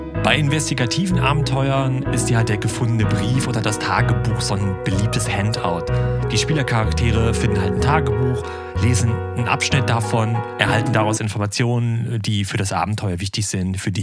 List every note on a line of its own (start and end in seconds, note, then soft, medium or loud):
0.00 0.13 C#2 medium
0.00 0.11 E3 soft
0.00 0.11 B3 soft
0.00 0.12 D#4 soft
0.14 1.08 G#1 medium
0.14 0.35 C#3 medium
0.14 0.35 G#3 medium
0.14 0.34 B3 medium
0.14 0.39 D#4 medium
0.14 0.34 E4 medium
0.14 0.39 E4 medium
0.14 0.40 B4 medium
0.47 0.71 D#4 medium
0.47 0.71 E4 soft
0.47 0.72 B4 medium
0.78 1.02 D#4 medium
0.78 1.03 E4 medium
0.78 1.03 B4 medium
1.10 2.03 B1 medium
1.10 1.34 D#4 soft
1.10 1.35 E4 soft
1.10 1.43 G#4 medium
1.10 1.35 B4 medium
1.42 1.74 C#4 medium
1.42 1.66 D#4 medium
1.42 1.67 E4 soft
1.42 1.67 B4 medium
1.72 1.76 C4 medium
1.72 1.98 D#4 medium
1.72 1.98 E4 soft
1.72 1.98 B4 medium
1.77 2.07 C#4 medium
2.05 2.99 A#1 medium
2.05 2.26 C#3 medium
2.05 2.26 G#3 medium
2.05 2.25 B3 medium
2.05 2.29 D#4 soft
2.05 2.25 E4 medium
2.05 2.30 E4 soft
2.05 2.69 F#4 medium
2.05 2.30 B4 soft
2.38 2.62 D#4 soft
2.38 2.62 E4 soft
2.38 2.62 B4 medium
2.69 3.02 B3 medium
2.69 2.93 D#4 medium
2.69 3.93 D#4 medium
2.69 2.94 E4 soft
2.69 2.94 B4 medium
3.02 3.95 G#1 medium
3.02 3.21 G#2 medium
3.02 3.44 F#3 soft
3.02 3.21 F#3 medium
3.02 3.44 A#3 soft
3.02 3.26 B3 medium
3.02 3.45 B3 medium
3.02 3.22 B3 medium
3.02 3.22 D#4 medium
3.02 3.26 F#4 medium
3.02 3.26 A#4 medium
3.33 3.57 B3 medium
3.33 3.58 F#4 soft
3.33 3.58 A#4 medium
3.65 3.89 B3 medium
3.65 3.89 F#4 medium
3.65 3.90 A#4 medium
3.97 4.90 B1 medium
3.97 4.18 G#2 medium
3.97 4.17 F#3 medium
3.97 4.21 B3 medium
3.97 4.17 B3 medium
3.97 4.16 D#4 medium
3.97 4.21 F#4 medium
3.97 4.22 A#4 medium
4.29 4.53 B3 medium
4.29 4.53 F#4 medium
4.29 4.54 A#4 medium
4.60 4.84 B3 medium
4.60 4.85 F#4 soft
4.60 4.85 A#4 medium
4.60 4.92 B4 medium
4.91 5.86 A#1 medium
4.91 5.16 B3 soft
4.91 5.16 F#4 soft
4.91 5.17 A#4 medium
4.91 4.94 D5 medium
4.95 5.25 D#5 medium
5.24 5.48 B3 medium
5.24 5.49 F#4 soft
5.24 5.49 A#4 medium
5.28 5.57 D#5 medium
5.55 5.80 B3 medium
5.55 5.80 F#4 soft
5.55 5.58 A#4 medium
5.55 5.81 A#4 medium
5.55 6.20 B4 medium
5.87 6.81 B1 medium
5.87 6.09 G#2 medium
5.87 6.08 F#3 medium
5.87 6.11 B3 soft
5.87 6.08 B3 medium
5.87 6.08 D#4 medium
5.87 6.12 F#4 soft
5.87 6.12 A#4 medium
6.18 6.43 B3 soft
6.18 6.44 F#4 soft
6.18 6.44 A#4 medium
6.23 6.53 G#4 medium
6.50 6.75 B3 medium
6.50 6.76 F#4 soft
6.50 6.54 A#4 medium
6.50 6.76 A#4 medium
6.55 7.16 B4 medium
6.82 7.77 D#2 medium
6.82 7.75 F#3 soft
6.82 7.08 B3 medium
6.82 7.76 B3 medium
6.82 7.08 F#4 soft
6.82 7.76 A#4 soft
6.82 7.08 A#4 medium
7.15 7.39 B3 medium
7.15 7.40 F#4 medium
7.15 8.39 G#4 loud
7.15 7.40 A#4 medium
7.47 7.71 B3 medium
7.47 7.72 F#4 medium
7.47 7.72 A#4 medium
7.79 8.72 E2 medium
7.79 8.00 G#2 medium
7.79 8.00 F#3 medium
7.79 8.03 B3 medium
7.79 8.00 B3 medium
7.79 7.99 D#4 medium
7.79 8.04 F#4 soft
7.79 8.04 A#4 medium
8.10 8.35 B3 medium
8.10 8.35 F#4 soft
8.10 8.36 A#4 medium
8.42 8.67 B3 medium
8.42 8.67 F#4 medium
8.42 8.68 A#4 medium
8.75 9.68 F#2 medium
8.75 8.99 B3 medium
8.75 9.00 F#4 medium
8.75 9.00 A#4 medium
9.07 9.31 B3 medium
9.07 9.31 F#4 medium
9.07 9.32 A#4 medium
9.38 9.63 B3 medium
9.38 9.63 F#4 medium
9.38 9.63 A#4 medium
9.70 10.64 G#2 medium
9.70 9.91 G#2 medium
9.70 9.91 F#3 medium
9.70 9.94 B3 medium
9.70 9.91 B3 medium
9.70 9.90 D#4 medium
9.70 9.95 F#4 medium
9.70 9.95 A#4 medium
10.02 10.27 B3 medium
10.02 10.27 F#4 medium
10.02 10.27 A#4 medium
10.02 10.18 G#5 medium
10.19 10.34 F#5 soft
10.34 10.58 B3 medium
10.34 10.59 F#4 medium
10.34 10.59 A#4 medium
10.34 10.64 G#5 medium
10.65 10.86 C#3 medium
10.65 11.17 C#3 medium
10.65 11.17 B3 soft
10.65 10.87 B3 medium
10.65 10.90 D#4 medium
10.65 11.17 D#4 medium
10.65 11.17 E4 soft
10.65 10.90 E4 medium
10.65 10.87 E4 medium
10.65 10.91 B4 medium
10.69 10.87 G#4 medium
10.98 11.17 D#4 medium
10.98 11.17 E4 medium
10.98 11.17 B4 medium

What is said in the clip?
Bei investigativen Abenteuern ist ja halt der gefundene Brief oder das Tagebuch so ein beliebtes Handout. Die Spielercharaktere finden halt ein Tagebuch, lesen einen Abschnitt davon, erhalten daraus Informationen, die für das Abenteuer wichtig sind, für die